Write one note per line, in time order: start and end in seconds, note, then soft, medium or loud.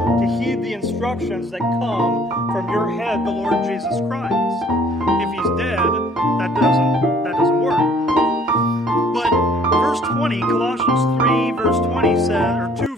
0.05 0.38 A#1 medium
0.05 0.38 A#2 medium
0.05 1.42 D5 soft
0.05 1.41 F5 medium
0.05 1.45 A#5 medium
0.46 0.66 D3 soft
0.46 0.66 A#3 soft
0.46 0.67 F4 medium
0.83 1.15 F1 soft
0.83 1.15 F2 soft
1.20 1.42 D3 soft
1.20 1.42 A#3 soft
1.20 1.42 F4 soft
1.60 1.92 A#2 medium
1.60 1.90 F5 medium
1.60 1.91 A#5 medium
1.92 1.99 C6 medium
1.99 2.20 D3 medium
1.99 2.20 A#3 soft
1.99 2.20 F4 soft
1.99 2.28 F5 medium
1.99 2.30 A#5 medium
2.31 2.47 A#5 soft
2.31 2.49 D6 medium
2.36 2.69 A#2 medium
2.49 2.67 G5 medium
2.49 2.68 A#5 medium
2.68 3.05 G#5 medium
2.68 3.07 C6 medium
2.75 2.96 F3 soft
2.75 2.96 A#3 soft
2.75 2.97 G#4 medium
3.06 3.24 G5 medium
3.06 3.26 A#5 medium
3.13 3.46 D#2 medium
3.25 3.44 D#5 medium
3.25 3.45 G5 medium
3.44 3.52 A5 medium
3.50 3.72 G3 soft
3.50 3.73 A#3 medium
3.50 3.73 G4 medium
3.50 3.81 D#5 medium
3.50 3.83 G5 medium
3.83 3.91 F5 medium
3.90 4.23 A#2 medium
3.90 4.21 A#4 medium
3.90 4.22 D#5 medium
4.24 4.30 G5 medium
4.30 4.51 G3 soft
4.30 4.51 A#3 soft
4.30 4.52 G4 soft
4.30 4.60 F5 medium
4.30 4.61 A5 medium
4.61 4.69 G5 medium
4.68 5.01 E2 medium
4.68 4.98 G5 medium
4.68 5.00 A#5 medium
5.01 5.08 C6 medium
5.07 5.28 G3 soft
5.07 5.28 C#4 soft
5.07 5.28 G4 medium
5.07 5.37 G5 medium
5.07 5.38 A#5 loud
5.38 5.75 C6 medium
5.38 5.77 D#6 medium
5.45 5.78 F2 medium
5.78 6.14 A#5 medium
5.78 6.16 D6 medium
5.84 6.05 A3 soft
5.84 6.06 C4 soft
5.84 6.05 G4 soft
6.16 6.53 A5 medium
6.16 6.54 C6 medium
6.22 6.53 A#2 medium
6.22 6.54 D4 medium
6.55 6.62 A#5 medium
6.61 6.92 C3 medium
6.61 6.93 D#4 medium
6.61 6.91 F5 medium
6.61 6.93 A5 loud
6.94 7.01 G5 medium
7.01 7.32 D#3 medium
7.01 7.33 G4 medium
7.01 7.31 D5 medium
7.01 7.32 F5 medium
7.33 7.40 A5 medium
7.38 7.69 D3 medium
7.38 7.71 F4 medium
7.38 7.68 F5 medium
7.38 7.70 A#5 medium
7.70 7.78 A5 loud
7.78 8.10 D#3 medium
7.78 8.07 G5 medium
7.78 8.09 A#5 medium
8.08 8.16 C6 loud
8.16 8.37 A#3 medium
8.16 8.37 D#4 medium
8.16 8.38 G4 medium
8.16 8.46 G5 medium
8.16 8.47 A#5 loud
8.48 8.84 A#5 medium
8.48 8.86 D6 loud
8.55 8.87 A#2 medium
8.87 9.23 A5 medium
8.87 9.25 C6 medium
8.94 9.15 A#3 soft
8.94 9.15 D4 medium
8.94 9.16 F4 medium
9.25 9.32 A#5 loud
9.32 9.64 F2 medium
9.32 9.62 A5 medium
9.32 9.63 C6 medium
9.64 9.71 D6 medium
9.71 9.92 A3 medium
9.71 9.92 D#4 medium
9.71 9.93 F#4 medium
9.71 10.01 A5 medium
9.71 10.02 C6 loud
10.03 10.38 D6 medium
10.03 10.40 F6 medium
10.10 10.42 A#2 medium
10.42 10.77 C6 medium
10.42 10.79 D#6 loud
10.47 10.69 A#3 medium
10.47 10.69 D4 soft
10.47 10.69 F4 medium
10.80 10.86 D6 medium
10.88 11.19 C3 medium
10.88 11.16 G5 medium
10.88 11.18 C6 loud
11.20 11.26 D6 loud
11.26 11.47 A#3 soft
11.26 11.47 C4 soft
11.26 11.47 E4 medium
11.26 11.55 G5 medium
11.26 11.57 C6 medium
11.58 11.64 E6 medium
11.64 11.96 F2 medium
11.64 11.85 A#3 soft
11.64 11.85 D4 soft
11.64 11.86 F4 soft
11.64 11.93 F5 medium
11.64 11.95 C6 medium
11.96 12.03 A#5 medium
12.03 12.35 F2 medium
12.03 12.23 A3 soft
12.03 12.24 D4 soft
12.03 12.24 F4 soft
12.03 12.32 D#5 medium
12.03 12.33 G5 medium
12.34 12.41 A5 medium
12.40 12.72 A#2 medium
12.40 12.86 F5 medium
12.40 12.86 A#5 medium
12.79 12.86 A1 medium
12.79 12.86 A2 medium